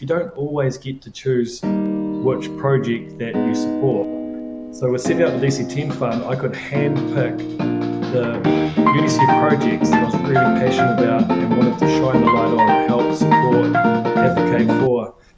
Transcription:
1.63 D#2 G3 A#3 D#4
3.33 G#1 G#3 B3 D#4
5.04 F1 G#3 C4 F4, kick, closed hi-hat
5.26 cross-stick, closed hi-hat
5.37 closed hi-hat
5.47 kick, closed hi-hat
5.69 closed hi-hat
5.80 closed hi-hat
5.90 kick, cross-stick, closed hi-hat
6.11 cross-stick, closed hi-hat
6.22 closed hi-hat
6.32 kick, closed hi-hat
6.53 closed hi-hat
6.65 closed hi-hat
6.74 A#1 A#3 D#4 F4, kick, closed hi-hat
6.96 cross-stick, closed hi-hat
7.07 closed hi-hat
7.17 kick, closed hi-hat
7.38 closed hi-hat
7.49 closed hi-hat
7.59 A#1 A#3 D4 F4, kick, cross-stick, closed hi-hat
7.81 cross-stick, closed hi-hat
7.92 closed hi-hat
8.02 kick, snare
8.13 high tom
8.23 mid tom
8.34 floor tom
8.44 D#2 A#3 D#4 G4, kick, crash
8.55 cross-stick
8.65 closed hi-hat
8.76 D#2 A#3 D#4 G4, closed hi-hat, high conga
8.86 C6, kick, closed hi-hat
8.97 A#3 D#4 G4, cross-stick
9.08 A#1, closed hi-hat, low conga
9.19 A#5, closed hi-hat
9.28 A#3 D#4 G4 G5, kick, cross-stick, closed hi-hat
9.50 D#2, closed hi-hat, high conga
9.60 A#3 D#4 G4, cross-stick, closed hi-hat
9.71 kick, closed hi-hat
9.81 D#2 A#3 D#4 G4, high conga
9.92 A5, cross-stick, closed hi-hat, high conga, low conga
10.03 closed hi-hat
10.12 F2 C4 F4 A4, kick, closed hi-hat
10.24 cross-stick
10.34 F5, closed hi-hat
10.44 F2 C4 F4 A4, closed hi-hat, high conga
10.56 kick, closed hi-hat
10.66 C4 F4 G4, cross-stick
10.77 C2 F5, closed hi-hat, low conga
10.87 closed hi-hat
10.97 C4 F4 C5, kick, cross-stick, closed hi-hat
11.19 F2, closed hi-hat, high conga
11.29 C4 F4 A4, cross-stick, closed hi-hat
11.40 kick, closed hi-hat
11.51 F3 C4 F4 A4, high conga
11.61 cross-stick, closed hi-hat, high conga, low conga
11.72 closed hi-hat
11.81 D#2 D#4 G4 A#4, kick, closed hi-hat
11.94 cross-stick
12.04 closed hi-hat
12.13 D#2 D#4 G4 A#4, closed hi-hat, high conga
12.25 C6, kick, closed hi-hat
12.36 D#4 G4 A#4, cross-stick
12.46 A#1, closed hi-hat, low conga
12.57 A#5, closed hi-hat
12.67 D#4 G4 A#4 G5, kick, cross-stick, closed hi-hat
12.88 D#2, closed hi-hat, high conga
12.99 D#4 G4 A#4, cross-stick, closed hi-hat
13.10 kick, closed hi-hat
13.20 D#3 D#4 G4 A#4, high conga
13.31 A#5, cross-stick, closed hi-hat, high conga, low conga
13.42 closed hi-hat
13.51 A#1 D4 F4 A#4, kick, closed hi-hat, low conga
13.63 cross-stick
13.73 F5, closed hi-hat, low conga
13.83 A#1 D4 F4 A#4, closed hi-hat, high conga
13.94 kick, closed hi-hat
14.04 D4 F4 A#4, cross-stick
14.15 F2 F5, closed hi-hat, high conga, low conga
14.27 closed hi-hat
14.36 D4 F4 A#4, kick, cross-stick, closed hi-hat
14.58 A#1, closed hi-hat, high conga
14.68 D4 F4 A#4, cross-stick, closed hi-hat
14.79 kick, closed hi-hat

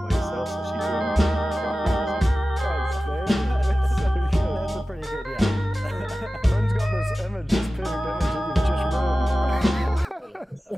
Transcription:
Already playing: F4
0.10 F2 G#3 D#4 G4, kick, closed hi-hat
0.46 closed hi-hat
0.79 A4, closed hi-hat
0.84 A#4
1.01 C5
1.16 D#2, snare, closed hi-hat
1.20 A#4
1.37 A#4
1.51 closed hi-hat
1.56 C5
1.73 A#4
1.85 G3 G#3 D#4 A4, kick, closed hi-hat
1.90 A#4
2.07 C5
2.21 C#2, kick, closed hi-hat
2.26 A#4
2.56 G#4, closed hi-hat
2.60 C5
2.91 closed hi-hat
3.27 C2, snare, closed hi-hat
3.63 closed hi-hat
3.97 kick, closed hi-hat
4.33 F1 G3 G#3 D#4, kick, closed hi-hat
4.68 closed hi-hat
5.02 A4, closed hi-hat
5.07 A#4
5.25 C5
5.39 G1 A#4, snare, closed hi-hat
5.57 A#4
5.74 C5, closed hi-hat
5.91 A#4
6.05 A4, closed hi-hat
6.10 A#4
6.26 C5
6.44 G#1 A#4, kick, closed hi-hat
6.79 D#5, closed hi-hat
7.15 closed hi-hat
7.49 A#1, snare, closed hi-hat
7.82 D#4 G4 G#4, closed hi-hat
8.20 D#4 G#4, kick, snare, closed hi-hat
8.55 C2 G#3 D#4 G4 G#4, kick, closed hi-hat
8.91 C4 F4, closed hi-hat
9.26 C4 F4, closed hi-hat
9.61 C#2 C4 F4, snare, closed hi-hat
9.96 E4, closed hi-hat
10.00 F4

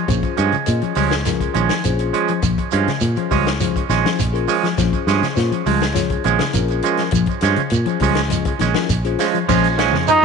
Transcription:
0.08 A#1 F3 C#4 F4 G#4 C5, kick, closed hi-hat, shekere
0.23 kick, closed hi-hat, shekere
0.37 G2 F3 G#3 C#4, closed hi-hat, shekere
0.52 C#3, muted fingered electric bass stroke, closed hi-hat, shekere
0.66 A#2 C#4 F4 G#4 D#5, closed hi-hat, shekere
0.82 F3, muted fingered electric bass stroke, closed hi-hat, shekere
0.95 C#2 F3 G3 G#3 C#4, open hi-hat, shekere
1.11 snare, closed hi-hat, shekere
1.25 F3 C#4 F4 G#4 A#4, snare, closed hi-hat, shekere
1.40 kick, closed hi-hat, shekere
1.54 A#1 D#3 F3 G#3 C#4, closed hi-hat, shekere
1.69 F3, snare, closed hi-hat, shekere
1.84 A#1 C#4 F4 G#4 C5, closed hi-hat, shekere
1.99 closed hi-hat, shekere
2.13 F3 G#3 C#4, closed hi-hat, shekere
2.28 F3, closed hi-hat, shekere
2.42 A#1 F3, kick, closed hi-hat, shekere
2.58 kick, closed hi-hat, shekere
2.72 G2 F3 G#3 C#4, closed hi-hat, shekere
2.88 C#3, muted fingered electric bass stroke, snare, closed hi-hat, shekere
3.01 A#2, closed hi-hat, shekere
3.16 F3 C#4 F4 G#4 C5, muted fingered electric bass stroke, closed hi-hat, shekere
3.31 C#2 F3 G3 G#3 C#4, kick, open hi-hat, shekere
3.46 snare, closed hi-hat, shekere
3.60 F3 C#4 F4 G#4 C5, closed hi-hat, shekere
3.76 kick, closed hi-hat, shekere
3.89 A#1 D#3 F3 G#3 C#4, snare, closed hi-hat, shekere
4.05 F3 C#4 F4 G#4 C5, snare, closed hi-hat, shekere
4.19 A#1, kick, closed hi-hat, shekere
4.33 C#4 F4 G#4 A#4, closed hi-hat, shekere
4.48 F3 G#3 C#4, open hi-hat, shekere
4.63 F3, snare, closed hi-hat, shekere
4.77 A#1 F3 C#4 F4 G#4 C5, kick, snare, closed hi-hat, shekere
4.93 kick, closed hi-hat, shekere
5.07 G2 F3 G#3 C#4, snare, closed hi-hat, shekere
5.22 C#3, muted fingered electric bass stroke, snare, closed hi-hat, shekere
5.35 A#2 C#4 F4 G#4 C5, snare, closed hi-hat, shekere
5.51 F3, muted fingered electric bass stroke, closed hi-hat, shekere
5.66 C#2 F3 G3 G#3, open hi-hat, shekere
5.82 snare, closed hi-hat, shekere
5.93 F3 C#4 F4 G#4 C#5, snare, closed hi-hat, shekere
6.10 kick, closed hi-hat, shekere
6.24 A#1 D#3 F3 G#3 C#4, closed hi-hat, shekere
6.39 C#3, snare, closed hi-hat, shekere
6.53 A#1 C#4 F4 G#4 A#4, closed hi-hat, shekere
6.68 closed hi-hat, shekere
6.82 F3 G#3 C#4, closed hi-hat, shekere
6.97 F3, snare, closed hi-hat, shekere
7.11 A#1 F3, kick, closed hi-hat
7.15 shekere
7.26 kick, closed hi-hat
7.31 shekere
7.41 G2 F3 G#3 C#4, snare, closed hi-hat, shekere
7.56 C#3, muted fingered electric bass stroke, closed hi-hat, shekere
7.70 A#2, closed hi-hat, shekere
7.86 F3 C#4 F4 G#4 C5, muted fingered electric bass stroke, closed hi-hat, shekere
8.00 C#2 F3 G3 G#3 C#4, kick, open hi-hat, shekere
8.15 snare, closed hi-hat, shekere
8.29 F3 C#4 F4 G#4 D#5, closed hi-hat, shekere
8.45 kick, closed hi-hat, shekere
8.59 A#1 D#3 G#3 C#4, snare, closed hi-hat, shekere
8.74 F3 C#4 F4 G#4 A#4, snare, closed hi-hat, shekere
8.89 A#1, kick, closed hi-hat, shekere
9.05 C#4 F4 G#4 C5, closed hi-hat, shekere
9.19 F3 G#3 C#4, snare, open hi-hat, shekere
9.34 F3, closed hi-hat, shekere
9.49 A#1 F3 G#3 C#4 F4 G#4 C5, kick, snare, crash, shekere
9.64 closed hi-hat
9.78 F3 G#3 C#4, snare, closed hi-hat, shekere
9.92 F2 C#3, snare
10.08 C#4 D#4 F4 G#4 C5, closed hi-hat, shekere

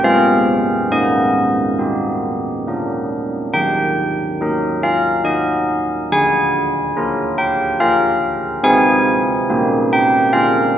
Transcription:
0.03 G#3 C4 G#4 F5
0.91 A#3 D#5
1.79 D#4 G4
2.67 A#3 D4 A#4
3.54 D#3 G5
4.41 D#4 A#4
4.83 F5
5.24 D#4 A#4 D#5
6.12 D3 G#5
6.97 F4 A#4
7.38 G5
7.80 F4 A#4 F5
8.63 C4 D#4 G#4 G#5
9.50 A#3 D#4 G4
9.93 G5
10.33 A#3 D4 F4 F5

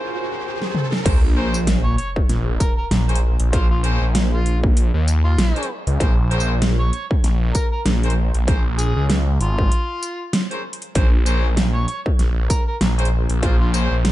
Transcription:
Already playing: C#4 G#4 A#4 C5, riser
0.62 snare
0.75 mid tom
0.92 snare
1.05 A#1 C#4 G#4 A#4 C5, kick, snare, closed hi-hat, crash, sub drop
1.36 C#4 G#4 A#4 C5
1.54 tambourine
1.67 snare, closed hi-hat
1.85 C#5
1.97 C#5, closed hi-hat
2.16 kick
2.29 A#1, snare, closed hi-hat
2.60 A#4, kick, closed hi-hat, tambourine
2.78 A#4
2.91 A#1, snare, closed hi-hat
3.08 C#4 G#4 A#4 C5, closed hi-hat
3.15 closed hi-hat
3.40 A#1, closed hi-hat
3.53 C#4 F4 G#4 A#4 C5, kick, snare, closed hi-hat
3.71 F4
3.84 C#4 G#4 A#4 C5, closed hi-hat
4.01 A#1
4.15 snare, closed hi-hat
4.33 F4
4.46 closed hi-hat
4.64 kick
4.77 closed hi-hat
4.94 D#2
5.08 closed hi-hat, tambourine
5.25 F4
5.38 A#1, snare, closed hi-hat
5.56 C#4 G#4 A#4 C5, closed hi-hat
5.63 closed hi-hat
5.87 C#2, closed hi-hat
6.00 A#1 C#4 G#4 A#4 C5, kick, snare, closed hi-hat
6.31 C#4 G#4 A#4 C5, closed hi-hat
6.40 tambourine
6.62 snare, closed hi-hat
6.80 C#5
6.92 C#5, closed hi-hat
7.11 kick
7.23 A#1, snare, closed hi-hat
7.54 A#4, kick, closed hi-hat, tambourine
7.72 A#4
7.86 A#1, snare, closed hi-hat
8.03 C#4 G#4 A#4 C5, closed hi-hat
8.10 closed hi-hat
8.34 A#1, closed hi-hat
8.47 C#4 G#4 A#4 C5, kick, snare, closed hi-hat
8.79 G#4, closed hi-hat, tambourine
8.96 C#2
9.10 snare, closed hi-hat
9.40 G#1 F4, closed hi-hat
9.59 kick
9.72 closed hi-hat
10.03 closed hi-hat, tambourine
10.33 snare, closed hi-hat
10.51 C#4 G#4 A#4 C5, closed hi-hat
10.73 closed hi-hat
10.82 closed hi-hat
10.95 A#1 C#4 G#4 A#4 C5, kick, snare, closed hi-hat
11.26 C#4 G#4 A#4 C5, closed hi-hat, tambourine
11.57 snare, closed hi-hat
11.75 C#5
11.88 C#5, closed hi-hat
12.06 kick
12.19 A#1, snare, closed hi-hat
12.50 A#4, kick, closed hi-hat, tambourine
12.68 A#4
12.81 A#1, snare, closed hi-hat
12.98 C#4 G#4 A#4 C5, closed hi-hat
13.05 closed hi-hat
13.29 A#1, closed hi-hat
13.42 C#4 F4 G#4 A#4 C5, kick, snare, closed hi-hat
13.60 F4
13.73 C#4 G#4 A#4 C5, closed hi-hat, tambourine
13.91 A#1
14.05 snare, closed hi-hat

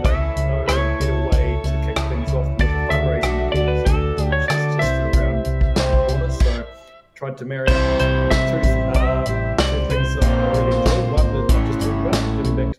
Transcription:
0.05 C#2 C#3 E3 A3 C#4 E4 A4 E5, kick, closed hi-hat
0.36 C#2, closed hi-hat
0.68 C#2 C#3 E3 A3 C#4 E4 A4 C#5, cross-stick, closed hi-hat
1.00 C#2 A3 C#4 E4 A4, closed hi-hat
1.32 C#2 A3 C#4 E4 A4, kick, closed hi-hat
1.64 C#2 A3 C#4 E4 A4, closed hi-hat
1.96 C#2 C#3 E3 A3 C#4 E4 A4, cross-stick, closed hi-hat
2.27 C#2, closed hi-hat
2.59 D2 D3 A3 D4 F#4 A4 D5, kick, closed hi-hat
2.90 D2 E5, closed hi-hat
3.21 B1 D3 A3 D4 F#4 A4, cross-stick, closed hi-hat
3.52 D2 F#4 A4 D5, closed hi-hat
3.57 D4
3.68 B4
3.85 D2 A3 D4 F#4 A4, kick, closed hi-hat
4.17 D2 D4 F#4 A4, closed hi-hat
4.32 C#5
4.48 D3 A3 D4 F#4 A4 D5, cross-stick, closed hi-hat
4.79 C2 C3 E3 G3 C4 E4 C5 E5, closed hi-hat
5.13 C2, kick, closed hi-hat
5.45 C2, closed hi-hat
5.61 kick
5.76 C2 C3 E3 G3 C4 E4 C5, snare, closed hi-hat
5.93 kick
6.08 C2 G3 C4 E4 C5, closed hi-hat
6.40 kick, crash
7.67 C2 C3 E3 G3 C4 E4 C5, kick, crash
7.99 C2 C5, closed hi-hat
8.30 C3 G3 C4 E4 E5, kick, snare, closed hi-hat
8.35 C5
8.63 A1 G3 C4 E4 C5, kick, closed hi-hat
8.94 C2 G3 C4 E5, kick, closed hi-hat
8.98 E4 C5
9.26 A1 C4 E4 C5, closed hi-hat
9.30 G3
9.58 C2 G3 C4 E4 C5 D5, snare, closed hi-hat
9.89 C2 C5, closed hi-hat
10.21 A#1 A#2 D3 A#3 C4 F4 C5, kick, closed hi-hat
10.53 A#1, closed hi-hat
10.70 snare
10.85 A#2 A#3 C4 F4 C5, kick, snare, closed hi-hat
11.17 G#1 A#3 C4 F4 C5, kick, closed hi-hat
11.49 A1 A2 E3 A3 C#4 E4 C#5, kick, closed hi-hat
11.80 G1 A3 C#4 E4 C#5, closed hi-hat
12.12 A1 A3 C#4 E4 C#5, snare, closed hi-hat
12.44 B1, closed hi-hat

